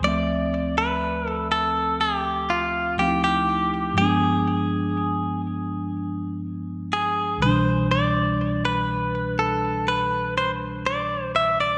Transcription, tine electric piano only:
X:1
M:4/4
L:1/8
Q:1/4=61
K:Ddor
V:1 name="Tine electric piano" clef=bass
[D,,F,A,Ce]6 [D,,F,A,C_E=E]2 | [G,,F,_A,B,D]6- [G,,F,A,B,D] [C,,B,,D,E,G,D]- | [C,,B,,D,E,G,D]6- [C,,B,,D,E,G,D] z |]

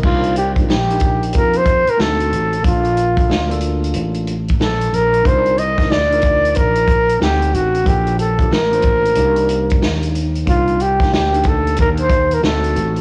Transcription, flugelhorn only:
X:1
M:4/4
L:1/16
Q:"Swing 16ths" 1/4=92
K:Cdor
V:1 name="Flugelhorn"
F2 G2 G4 B c2 B A4 | F6 z6 A2 B2 | c2 e2 d4 B4 G2 ^F2 | G2 A2 B8- B2 z2 |
F2 G2 G2 A2 B c2 B A4 |]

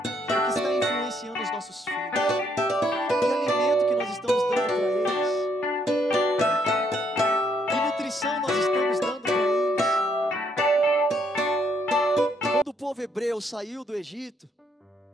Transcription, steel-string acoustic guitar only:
X:1
M:4/4
L:1/16
Q:1/4=114
K:D
V:1 name="Steel-string acoustic guitar"
[Af]2 [Ge]2 [Fd]2 [Af]8 z2 | [Gd] [Fd]2 [Ge] [Gd] [Ec]2 [DB] [DB]2 [Fd]4 z2 | [Bf]2 [Ge] [Fd]3 [Fd]6 [DB]2 [Fd]2 | [Ae]2 [Af]2 [Af]2 [Ge]4 [Ec]4 z2 |
[Fd]4 [Ec]2 [Fd]4 [Ge]4 z2 | [Gd]4 [Gc]2 [Fd]4 [Fd]2 [DB]2 [Fd]2 |]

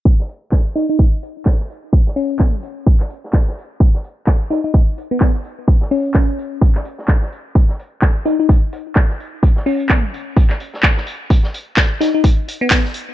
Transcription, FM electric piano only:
X:1
M:4/4
L:1/16
Q:"Swing 16ths" 1/4=128
K:C#dor
V:1 name="FM electric piano"
z6 D D z8 | z2 C3 z8 z3 | z6 D D z3 B, B, z3 | z2 C6 z8 |
z6 D D z8 | z2 C3 z8 z3 | z6 D D z3 B, B, z3 |]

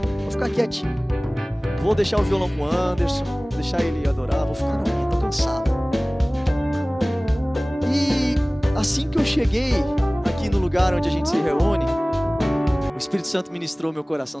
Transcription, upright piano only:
X:1
M:4/4
L:1/8
Q:1/4=112
K:G
V:1 name="Upright piano"
[B,DGB] z [B,DGB] z [B,DGB] z [B,DGB] z | [B,DGB] z [B,DGB] z [B,DGB] [B,DGB] [B,DGB] z | [^CEA^c] z [CAce] z [CEAc] [CEAB] [CEAc] z | [DFAc] z [DFAc] z [DFAc] [DFAc] [DFAc] z |
[DGBd] z [DGBd] z [DGBd] [DGBe] [DGBe] z | [DGBd] z [DGBd] z [DGBe] z [DGBe] z |]
V:2 name="Upright piano" clef=bass
G,,3 z4 z | G,,3 z4 z | A,,3 z4 z | D,3 z4 z |
G,,3 z4 z | G,,3 z4 z |]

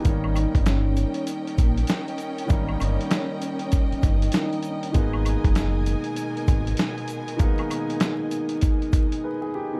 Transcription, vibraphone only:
X:1
M:4/4
L:1/16
Q:"Swing 16ths" 1/4=98
K:G#m
V:1 name="Vibraphone"
z2 [Dd]2 [Cc]2 [Cc]2 z2 [A,A] z4 z | z2 [Dd]2 [Cc]2 [Cc]4 [Dd]6 | z16 | z16 |]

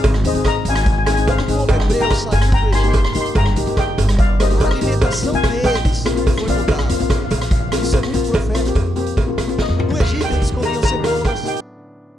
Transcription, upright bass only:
X:1
M:4/4
L:1/16
Q:1/4=145
K:Eb
V:1 name="Upright bass" clef=bass
A,,,2 E,, A,,,3 A,,,8 A,,,2 | G,,,2 B,,, G,,,3 G,,,8 G,,,2 | G,,,2 B,,, G,,,3 G,,,8 A,,,2 | B,,,2 F,, B,,,3 B,,,8 B,,,2 |
B,,,2 F,, B,,,3 B,,,8 B,,,2 | B,,,4 F,,4 B,,,2 B,,,3 F,,3 | E,,3 D,,2 E,,8 z3 |]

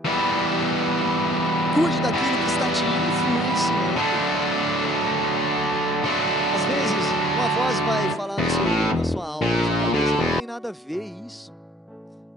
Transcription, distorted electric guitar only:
X:1
M:4/4
L:1/8
Q:1/4=115
K:Em
V:1 name="Distorted electric guitar" clef=bass
[E,G,B,E]8 | [E,G,B,E]6- [E,G,B,E] [D,F,A,D]- | [D,F,A,D]6- [D,F,A,D] [D,F,A,D]- | [D,F,A,D]6- [D,F,A,D] z |
E,, A,, E,, z ^A,,2 D, E,, |]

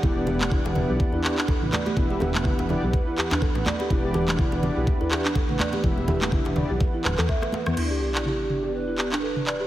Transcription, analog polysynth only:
X:1
M:4/4
L:1/16
Q:"Swing 16ths" 1/4=124
K:Em
V:1 name="Analog polysynth"
[B,DEGd]6 [B,DEGd]4 [B,DEGd] z4 z | [B,DEGe]6 [B,DEGd] z8 z | [B,DEGd]6 [B,DEGd]4 [B,DEGd] z4 z | [B,DEGe]6 [B,DEGd] z8 z |
[B,DEGd]6 [B,DEGd]4 [B,DEGd] z4 z |]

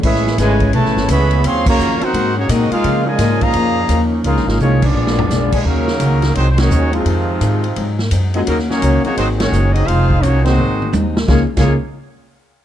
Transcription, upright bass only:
X:1
M:4/4
L:1/16
Q:"Swing" 1/4=171
K:Db
V:1 name="Upright bass" clef=bass
=A,,,4 ^G,,,4 (3=B,,,2 A,,,2 G,,,2 ^C,,4 | E,,4 F,,2 z2 A,,4 B,,2 z2 | D,4 A,,4 F,,4 E,,4 | (3D,,2 B,,,2 A,,,2 C,,4 B,,,4 _C,,4 |
E,,4 D,,4 C,,4 E,,4 | F,,4 A,,4 A,,4 G,,4 | E,,4 D,,2 z2 A,,,4 G,,,4 | F,,,4 C,,4 A,,,4 E,,4 |
D,, z2 D,,2 z8 z3 |]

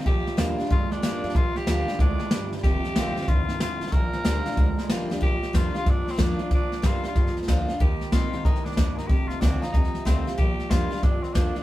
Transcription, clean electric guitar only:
X:1
M:4/4
L:1/8
Q:"Swing" 1/4=186
K:Bb
V:1 name="Clean electric guitar" clef=bass
[B,,F,] [B,,F,] [B,,G,] [B,,G,] [B,,_A,] [B,,A,] [B,,G,] [B,,G,] | [B,,F,] [B,,F,] [B,,G,] [B,,G,] [B,,_A,] [B,,A,] [B,,G,] [B,,G,] | [F,,C,] [F,,C,] [F,,D,] [F,,D,] [F,,E,] [F,,E,] [F,,D,] [F,,D,] | [B,,F,] [B,,F,] [B,,G,] [B,,G,] [B,,_A,] [B,,A,] [B,,G,] [B,,G,] |
[B,,F,]2 [B,,G,] [B,,G,] [B,,F,]2 [B,,F,] [B,,F,] | [B,,F,]2 [B,,G,] [B,,G,] [B,,F,]2 [B,,F,] [B,,F,] | [E,B,]2 [E,C] [E,C] [E,B,]2 [E,B,] [E,B,] | [F,,C,]2 [F,,D,] [F,,D,] [F,,C,]2 [F,,C,] [F,,C,] |
[B,,F,]2 [B,,G,] [B,,G,] [B,,F,]2 [B,,F,] [B,,F,] |]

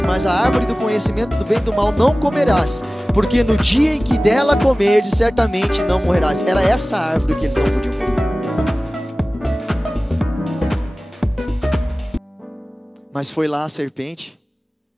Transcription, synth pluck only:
X:1
M:4/4
L:1/16
Q:"Swing 16ths" 1/4=118
K:C#dor
V:1 name="Synth pluck"
e2 z e2 z e2 z2 e2 z d2 z | z3 B2 z4 B z d z4 | f2 z f2 z f2 z2 f2 z d2 z | z3 c2 z4 c z B z4 |
e2 z e2 z e2 z2 e2 z d2 z | z3 B2 z4 B z d z4 |]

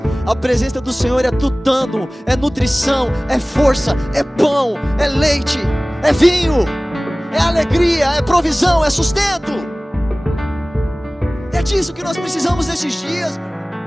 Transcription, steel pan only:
X:1
M:4/4
L:1/16
Q:1/4=94
K:D
V:1 name="Steel pan"
A z2 A z2 B z A z2 d z4 | B z2 B z2 c z A3 z4 z | A z2 A z2 B z A z2 d z4 | B z2 B z2 c z A3 z4 z |
A z2 A z2 B z A z2 d z4 |]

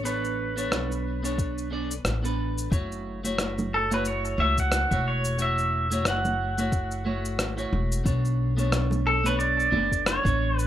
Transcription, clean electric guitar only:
X:1
M:4/4
L:1/16
Q:"Swing 16ths" 1/4=90
K:F#m
V:1 name="Clean electric guitar"
[B,DAc]3 [B,DAc]4 [B,DAc]3 [B,DAd] z2 [B,DAB]3 | [A,EFc]3 [A,EFc]4 [A,EFc]3 [A,EFc]3 [A,EFc]3 | [A,EFc]3 [A,EFc]4 [A,EFc]3 [A,EFc]3 [A,EFc]3 | [B,DAc]3 [B,DAc]4 [B,DAc]3 [B,DAd]3 [B,DAc]3 |]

